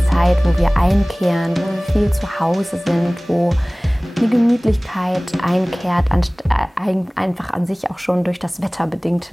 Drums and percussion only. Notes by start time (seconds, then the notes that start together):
0.12 snare
0.26 ride
0.45 snare
0.58 ride
0.76 kick
0.90 kick, ride
1.09 ride
1.23 ride
1.56 snare, ride
1.88 kick, ride
2.07 kick
2.21 ride
2.54 ride
2.86 snare, ride
3.05 snare
3.19 ride
3.51 kick, ride
3.70 ride
3.84 kick, ride
4.03 snare
4.16 snare, ride
4.35 snare
4.49 ride
4.68 kick
4.82 ride
5.15 snare, ride
5.34 snare
5.48 ride
5.67 snare
5.80 ride
5.98 kick
6.13 kick
6.45 kick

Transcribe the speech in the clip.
Zeit, wo wir einkehren, wo wir viel zu Hause sind, wo eine Gemütlichkeit einkehrt, äh, einfach an sich auch schon durch das Wetter bedingt